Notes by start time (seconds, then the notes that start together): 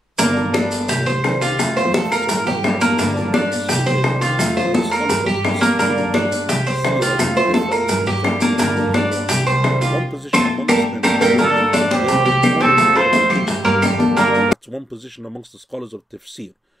0.18 G1 D3 G3 A#3 D4 A4, high bongo, high conga, maracas
0.36 G3 A#3 D4 A4, high conga, maracas
0.45 G1
0.53 G3 A#3 D4 A4, high bongo, high conga, claves, maracas
0.71 high conga, maracas
0.88 C2 G4, muted steel-string acoustic guitar stroke, high bongo, high conga, maracas
1.06 C2 C5, high conga, maracas
1.24 D#3 G3 C4 G4, high bongo, low bongo, high conga, claves, maracas
1.41 D#3 G3 C4 F4 G4, high conga, maracas
1.59 F2 C3 F3 A3 C4 F4, high bongo, high conga, claves, maracas
1.76 F3 A3 C4 F4 C5, high conga, maracas
1.85 F2
1.94 F3 A3 C4 F4 A4, high bongo, high conga, maracas
2.12 A#4, high bongo, claves, maracas
2.29 G2, muted steel-string acoustic guitar stroke, high bongo, high conga, maracas
2.46 G2 G4, high bongo, high conga, maracas
2.64 G3 A#3 D4 A4, high bongo, low bongo, high conga, claves, maracas
2.81 G3 A#3 D4 A4, high bongo, high conga, maracas
2.99 G2 D3 G3 A#3 D4 A4, high bongo, high conga, maracas
3.17 G3 A#3 D4 A4, high conga, maracas
3.25 G2
3.34 G3 A#3 D4 A4, high bongo, high conga, claves, maracas
3.52 high conga, maracas
3.68 C2 G4, muted steel-string acoustic guitar stroke, high bongo, high conga, maracas
3.86 C2 C5, high conga, maracas
4.04 D#3 G3 C4 G4, high bongo, low bongo, high conga, claves, maracas
4.21 D#3 G3 C4 F4 G4, high conga, maracas
4.38 F2 C3 F3 A3 C4 F4, high bongo, high conga, claves, maracas
4.56 F3 A3 C4 F4 C5, high conga, maracas
4.65 F2
4.74 F3 A3 C4 F4 A4, high bongo, high conga, maracas
4.91 A#4, high bongo, claves, maracas
5.09 G2, muted steel-string acoustic guitar stroke, high bongo, high conga, maracas
5.26 G2 G4, high bongo, high conga, maracas
5.44 G3 A#3 D4 A4, high bongo, low bongo, high conga, claves, maracas
5.61 G3 A#3 D4 A4, high bongo, high conga, maracas
5.78 G2 D3 G3 A#3 D4 A4, high bongo, high conga, maracas
5.96 G3 A#3 D4 A4, high conga, maracas
6.05 G2
6.14 G3 A#3 D4 A4, high bongo, high conga, claves, maracas
6.32 high conga, maracas
6.49 C2 G4, muted steel-string acoustic guitar stroke, high bongo, high conga, maracas
6.66 C2 C5, high conga, maracas
6.84 D#3 G3 C4 G4, high bongo, low bongo, high conga, claves, maracas
7.01 D#3 G3 C4 F4 G4, high conga, maracas
7.19 F2 C3 F3 A3 C4 F4, high bongo, high conga, claves, maracas
7.36 F3 A3 C4 F4 C5, high conga, maracas
7.45 F2
7.54 F3 A3 C4 F4 A4, high bongo, high conga, maracas
7.71 A#4, high bongo, claves, maracas
7.89 G2, muted steel-string acoustic guitar stroke, high bongo, high conga, maracas
8.06 G2 G4, high bongo, high conga, maracas
8.24 G3 A#3 D4 A4, high bongo, low bongo, high conga, claves, maracas
8.41 G3 A#3 D4 A4, high bongo, high conga, maracas
8.59 G2 D3 G3 A#3 D4 A4, high bongo, high conga, maracas
8.76 G3 A#3 D4 A4, high conga, maracas
8.85 G2
8.94 G3 A#3 D4 A4, high bongo, high conga, claves, maracas
9.12 high conga, maracas
9.29 C2 G4, muted steel-string acoustic guitar stroke, high bongo, high conga, maracas
9.46 C2 C5, high conga, maracas
9.63 D#3 G3 C4 G4, high bongo, low bongo, high conga, claves, maracas
9.81 D#3 G3 C4 F4 G4, high conga, maracas
10.33 F2 F3 A3 C4 F4 A4, low bongo, high conga, claves, maracas
10.68 G1 A3 A#3 D4 G4 A4 A#4, low bongo, high conga, claves, maracas
11.03 G1 A3 A#3 D4 G4 A4 A#4, low bongo, high conga, claves, maracas
11.21 G1 A3 A#3 D4 G4 A4 A#4, low bongo, high conga, claves, maracas
11.38 G2 D3 G3 A#3 D4 A4, high bongo, high conga, maracas
11.56 G3 A#3 D4 A4, high bongo, high conga, maracas
11.73 G3 A#3 D4 A4, high bongo, high conga, claves, maracas
11.91 D2 G4 C5, high conga, maracas
12.08 C2, muted steel-string acoustic guitar stroke, high bongo, high conga, maracas
12.26 C2 G4, high bongo, high conga, maracas
12.43 D#3 G3 C4 G4, high bongo, low bongo, high conga, claves, maracas
12.52 C2
12.60 C2 D#3 G3 C4 G4 A4, high bongo, high conga, maracas
12.78 F2 C3 F3 A3 C4 F4, high bongo, high conga, claves, maracas
12.95 F3 A3 C4 F4 C5, high bongo, high conga, maracas
13.12 F3 A3 C4 F4, high bongo, high conga, maracas
13.30 D2 G4, high conga, low conga, claves, maracas
13.47 G2, muted steel-string acoustic guitar stroke, high bongo, high conga, maracas
13.65 G2 A#3, high bongo, high conga, maracas
13.82 G3 A#3 D4 G4 A4, high bongo, low bongo, high conga, claves, maracas
13.90 G2
13.99 D2 G3 A#3 D4 A4, high bongo, high conga, maracas
14.16 G2 D3 G3 A#3 D4 A4 A#4, high bongo, maracas
14.34 G3 A#3 D4 A4, high bongo, high conga, maracas